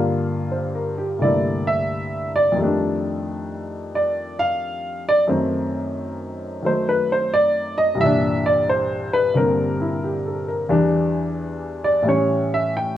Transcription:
Already playing: G2 D3 A#3 F4
0.52 C5
0.75 A#4
0.98 G4
1.19 C2 G2 D3 A3 A#3 D5
1.24 E4
1.67 E5
2.36 D5
2.52 F2 D#3
2.58 G3 A3
2.63 D4
3.95 D5
4.39 F5
5.09 D5
5.27 F#2 D#3 A3 C4
6.62 D#3 F#3 A3 C5
6.89 B4
7.12 C5
7.33 D5
7.78 D#5
7.95 C2 G2
7.99 E3 E5
8.03 A#2 D4
8.45 D5
8.69 C5
9.13 B4
9.34 G2 D3 G3 A#3 C4 A#4
9.81 E4
10.04 G4
10.26 A4
10.48 A#4
10.69 E2 E3 G3 D4
11.85 D5
12.03 A2 E3 G3
12.08 C#4 C#5
12.54 E5
12.77 G5

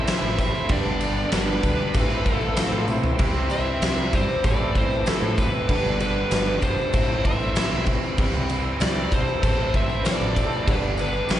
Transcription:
Already playing: A2 E3 A3 C4 E4 A4 C5 E5
0.07 A2 E3 A3 C4 E4 A4, snare, tambourine, crash
0.23 A1
0.37 E3 A3 C4 E4 A4 C5 E5, kick, tambourine, crash
0.53 A3 C4 E4, tambourine
0.68 G1 G2 D3 G3 B3 D4 G4 B4, kick, tambourine, crash
0.72 D5
0.85 G1, tambourine
0.99 D3 G3 B3 D4 G4, tambourine, crash
1.14 G3 B3 D4, tambourine
1.30 G1 G2 D3 G3 B3 D4 G4, snare, tambourine, crash
1.35 B4
1.47 tambourine
1.61 D2 D3 G3 B3 D4 G4, kick, tambourine, crash
1.79 tambourine
1.93 A1 A2 E3 A3 A#3 C4 E4 F4 A4 C#5, kick, tambourine, crash
2.09 A3 C4 E4, tambourine
2.16 A3 C4 E4
2.24 E3 A3 C4 A4, kick, tambourine, crash
2.28 E4
2.35 F4 A4
2.40 A3 C4 E4 A4, tambourine
2.57 A2 E3 A3 C4 E4 A4, snare, tambourine, crash
2.72 A2 C5, tambourine
2.87 E3 A3 C4 A4, high tom, tambourine
2.92 E4
3.03 A3 C4 E4, floor tom, tambourine
3.19 C2 C3 E3 G3 C4 E4 G4 C5, kick, crash
3.23 E4
3.34 C2, tambourine
3.49 E3 G3 G4 C5 E5, tambourine, crash
3.54 C4 E4
3.66 G3 C4 E4
3.81 C2 C3 E3 G3 C4 E4 G4, snare, tambourine, crash
4.11 G2 E3 G3 C4 E4 G4 C5, kick, tambourine, crash
4.29 tambourine
4.43 A1 A2 E3 A3 C4 E4 A4 D5, kick, tambourine, crash
4.59 A3 C4 E4
4.74 E3 A3 C4 E4 G4 A4 C5, kick, tambourine, crash
4.90 A3 C4 E4, tambourine
5.05 A2 E3 A3 C4 E4 A4, snare, tambourine, crash
5.09 E4 A4
5.22 A2
5.35 E3 A3 A4, kick, tambourine, crash
5.39 C4 E4 G4 B4
5.53 A3 C4 E4, tambourine
5.67 G1 G2 D3 G3 B3 D4 G4 B5, kick, crash
5.85 G1, tambourine
5.99 D3 G3 B3 D4 G4 B4, tambourine, crash
6.15 G3 B3 D4
6.31 G1 G2 D3 G3 B3 D4 G4, snare, tambourine, crash
6.47 tambourine
6.61 G1 D3 G3 B3 G4 A4 C5, kick, tambourine, crash
6.66 D4
6.78 tambourine
6.92 A1 A2 E3 A3 C4 E4 A4 C5, kick, tambourine, crash
6.96 C4 E4
7.09 A3 C4 E4
7.23 E3 A3 C4 E4 A4 C5 E5, kick, crash
7.40 A3 C4 E4, tambourine
7.55 A2 E3 A3 C4 E4 A4, snare, tambourine, crash
7.72 B1
7.85 E3 A3 C4 A4, kick, crash
7.90 E4
8.03 A3 C4 E4, tambourine
8.18 C2 C3 E3 G3 C4 E4 G4 C5, kick, crash
8.34 C2, tambourine
8.47 E3 G3 G4, tambourine, crash
8.52 C4 E4
8.65 G3 C4 E4
8.80 C2 C3 E3 G3 C4 E4 G4 D5, snare, tambourine, crash
8.96 tambourine
9.10 B1 E3 G3 C4 G4 A4 C5, kick, tambourine, crash
9.15 E4
9.27 tambourine
9.43 A1 A2 E3 A3 C4 E4 A4 C5, kick, tambourine, crash
9.58 A3 C4 E4
9.73 E3 A3 C4 A4 C5 E5, kick, tambourine, crash
9.77 E4
9.89 A3 C4 E4, tambourine
10.05 A2 E3 A3 C4 E4 A4 D5, snare, tambourine, crash
10.21 A1
10.35 E3 A3 C4 E4 A4, kick, tambourine, crash
10.51 A3 C4 E4, tambourine
10.66 G1 G2 D3 G3 B3 D4 G4 B4, kick, tambourine, crash
10.82 G1, tambourine
10.97 D3 G3 B3 G4, tambourine, crash
11.01 D4 B4
11.13 G3 B3 D4, tambourine
11.29 G1 G2 D3 G3 B3 D4 G4, snare, tambourine, crash

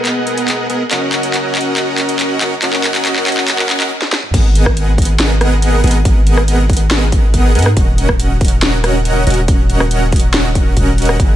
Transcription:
Already playing: B3 G#4 A#4 D#5 F#5
0.05 clap, closed hi-hat
0.27 closed hi-hat
0.38 closed hi-hat
0.48 clap, closed hi-hat
0.70 B3 G#4 A#4 D#5 F#5, closed hi-hat
0.91 C#4 F#4 A#4 D#5 F#5, clap, closed hi-hat
1.13 clap, closed hi-hat
1.23 closed hi-hat
1.34 clap, closed hi-hat
1.55 clap, closed hi-hat
1.61 closed hi-hat
1.77 clap, closed hi-hat
1.98 clap, closed hi-hat
2.09 closed hi-hat
2.19 clap, closed hi-hat
2.41 C#4 F#4 A#4 D#5 F#5, clap, closed hi-hat
2.62 C#4 F#4 A#4 D#5 F#5, clap, closed hi-hat
2.73 clap
2.84 clap, closed hi-hat
2.95 clap, closed hi-hat
3.05 clap, closed hi-hat
3.16 clap
3.27 clap, closed hi-hat
3.32 closed hi-hat
3.37 clap
3.48 clap, closed hi-hat
3.59 clap
3.70 clap, closed hi-hat
3.80 clap, closed hi-hat
4.02 snare
4.13 snare
4.23 mid tom
4.34 G#1 B3 G#4 A#4 D#5 F#5, kick, closed hi-hat, crash
4.55 closed hi-hat
4.66 kick, cross-stick
4.77 closed hi-hat
4.98 kick, closed hi-hat
5.02 closed hi-hat
5.05 closed hi-hat
5.20 snare, closed hi-hat
5.41 cross-stick, closed hi-hat
5.62 closed hi-hat
5.84 G#1 B3 G#4 A#4 D#5 F#5, closed hi-hat
5.87 closed hi-hat
5.91 closed hi-hat
6.05 G#1 B3 G#4 A#4 D#5 F#5, kick, closed hi-hat
6.27 closed hi-hat
6.37 cross-stick
6.48 closed hi-hat
6.70 kick, closed hi-hat
6.73 closed hi-hat
6.77 closed hi-hat
6.91 snare, closed hi-hat
7.12 kick, closed hi-hat
7.34 kick, closed hi-hat
7.55 G#2 B3 G#4 A#4 D#5 F#5, closed hi-hat
7.59 closed hi-hat
7.62 cross-stick, closed hi-hat
7.77 D#1 C#4 F#4 A#4 D#5 F#5, kick, closed hi-hat
7.98 closed hi-hat
8.09 kick, cross-stick
8.20 closed hi-hat
8.41 kick, closed hi-hat
8.45 closed hi-hat
8.48 closed hi-hat
8.62 snare, closed hi-hat
8.84 cross-stick, closed hi-hat
9.05 closed hi-hat
9.27 D#1 C#4 F#4 A#4 D#5 F#5, closed hi-hat
9.30 closed hi-hat
9.34 closed hi-hat
9.48 D#1 C#4 F#4 A#4 D#5 F#5, kick, closed hi-hat
9.70 closed hi-hat
9.80 cross-stick
9.91 closed hi-hat
10.12 kick, closed hi-hat
10.16 closed hi-hat
10.20 closed hi-hat
10.34 snare, closed hi-hat
10.55 kick, closed hi-hat
10.77 D#1 C#4 F#4 A#4 D#5 F#5, kick, closed hi-hat
10.98 closed hi-hat
11.02 closed hi-hat
11.05 cross-stick, closed hi-hat
11.20 F#1 E4 G#4 A#4, kick, closed hi-hat

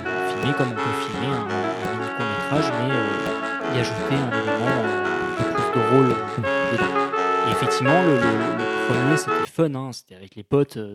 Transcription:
0.05 F#2 F#4, long guiro
0.25 high conga
0.43 C#4 F#4 A4, high conga, short guiro
0.58 F#4, short guiro
0.76 C#3 A4, high conga, long guiro
1.12 C#3 C#4 F#4 A4, high conga, short guiro
1.29 G#4, high conga, short guiro
1.46 F#2 F#4, long guiro
1.64 E4, high conga
1.82 C#4 F#4 A4, high conga, short guiro
1.99 C#4, short guiro
2.19 C#3, high conga, long guiro
2.38 high conga
2.53 C#3 C#4 E4 F#4 A4, high conga, short guiro
2.70 D4, short guiro
2.89 A2 C#4, long guiro
3.08 high conga
3.25 C#4 E4 A4, high conga, short guiro
3.42 C#4, short guiro
3.60 E2 A3, high conga, long guiro
3.80 high conga
3.97 E2 C#4 E4 A4, high conga, short guiro
4.12 B3, high conga, short guiro
4.31 A2 C#4, long guiro
4.47 D4
4.52 high conga
4.66 C#4 E4 A4, high conga, short guiro
4.84 F#4, short guiro
5.04 E2, high conga, long guiro
5.22 high conga
5.37 E2 C#4 E4 A4, high conga, short guiro
5.54 F#2 G#4, high conga, short guiro
5.73 F#2 A4, long guiro
5.93 high conga
6.09 C#4 F#4 A4, high conga, short guiro
6.28 short guiro
6.43 C#3 C#5, high conga, long guiro
6.64 high conga
6.78 C#3 C#4 F#4 A4, high conga, short guiro
6.95 G#4, short guiro
7.13 A4, long guiro
7.17 F#2
7.35 high conga
7.52 C#4 F#4 G#4, high conga, short guiro
7.67 A4, short guiro
7.85 C#3 C#5, high conga, long guiro
8.21 C#3 C#4 F#4 A4, high conga, short guiro
8.39 E4, short guiro
8.58 A2 F#4, long guiro
8.77 high conga
8.93 C#4 E4 A4, high conga, short guiro
9.10 F#4, short guiro
9.28 E2 A4, high conga, long guiro

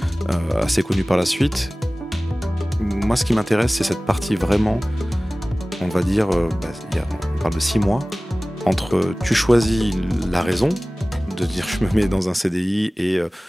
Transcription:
Already playing: E4
0.02 E2 D3, kick, closed hi-hat
0.08 closed hi-hat
0.12 closed hi-hat
0.21 G3, closed hi-hat, high bongo
0.32 E4, closed hi-hat
0.39 B3
0.51 B1 B4, kick, closed hi-hat
0.62 B1 D4, closed hi-hat
0.81 closed hi-hat
0.92 B3, kick, snare, closed hi-hat, high bongo
1.11 G3
1.22 D4, closed hi-hat
1.41 kick, closed hi-hat
1.52 B1 G3, closed hi-hat
1.71 E4, closed hi-hat
1.82 B4, kick, closed hi-hat
2.01 D4
2.12 E2, snare, closed hi-hat
2.31 B3, kick
2.42 E2 G3, closed hi-hat
2.61 D4, closed hi-hat, high bongo
2.72 kick, closed hi-hat
2.91 B1 G3, closed hi-hat
3.02 B1 E4, closed hi-hat
3.21 B4, kick, closed hi-hat
3.23 closed hi-hat
3.26 closed hi-hat
3.29 snare, closed hi-hat
3.32 D4, closed hi-hat, high bongo
3.37 closed hi-hat
3.41 closed hi-hat
3.46 closed hi-hat
3.51 closed hi-hat
3.62 B3, kick, closed hi-hat
3.81 G3, closed hi-hat
3.92 B4, closed hi-hat
4.11 B3, kick, closed hi-hat, high bongo
4.18 G3, closed hi-hat, high bongo
4.28 high bongo
4.41 B1 B4, closed hi-hat
4.52 E4, kick, snare, closed hi-hat
4.70 G3
4.82 D2, closed hi-hat
5.00 A3, closed hi-hat, high bongo
5.12 F#3, kick, closed hi-hat
5.31 A1 A3 D4, closed hi-hat
5.42 A1, closed hi-hat
5.51 kick
5.60 F#3, closed hi-hat
5.72 D4, snare, closed hi-hat, high bongo
5.91 A4, closed hi-hat
5.95 F#4
6.02 D4, kick, closed hi-hat
6.21 closed hi-hat
6.32 A1 A3, closed hi-hat
6.51 F#3, kick, closed hi-hat
6.62 D4, closed hi-hat
6.81 closed hi-hat
6.92 D2 F#3, kick, snare, closed hi-hat
7.11 D4, closed hi-hat
7.22 D2 A4, closed hi-hat
7.41 D4, kick, closed hi-hat, high bongo
7.52 closed hi-hat
7.71 A1 A3
7.82 A1 F#3, kick, closed hi-hat
8.01 D4, closed hi-hat
8.12 snare, closed hi-hat, high bongo
8.31 F#3, kick, closed hi-hat
8.42 D4, closed hi-hat
8.61 A4, closed hi-hat
8.72 D4, kick, closed hi-hat
8.91 closed hi-hat, high bongo
9.02 A3, closed hi-hat
9.21 A1 F#3, kick, closed hi-hat
9.32 D4, snare, closed hi-hat
9.51 closed hi-hat
9.62 G1 G3, kick, closed hi-hat
9.81 B3, closed hi-hat, high bongo
9.92 A4, closed hi-hat
10.11 D2 B3, kick, closed hi-hat
10.13 G4, closed hi-hat
10.16 closed hi-hat
10.19 D1, closed hi-hat
10.22 closed hi-hat
10.31 closed hi-hat
10.36 B3, closed hi-hat
10.41 A3, closed hi-hat
10.52 G3, kick, snare, closed hi-hat, high bongo
10.61 closed hi-hat
10.71 B3, closed hi-hat
10.76 closed hi-hat
10.82 closed hi-hat
11.01 G3, kick, closed hi-hat
11.12 D2 B3, closed hi-hat
11.31 A4, closed hi-hat
11.42 B3, kick, closed hi-hat
11.61 closed hi-hat
11.72 G1 A3, snare, closed hi-hat
11.91 G3, kick, closed hi-hat
12.02 G1 B3, closed hi-hat

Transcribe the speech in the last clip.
assez connue par la suite. Moi, ce qui m'intéresse, c'est cette partie vraiment, on va dire, bah, on parle de six mois, entre tu choisis la raison, de dire je me mets dans un CDI et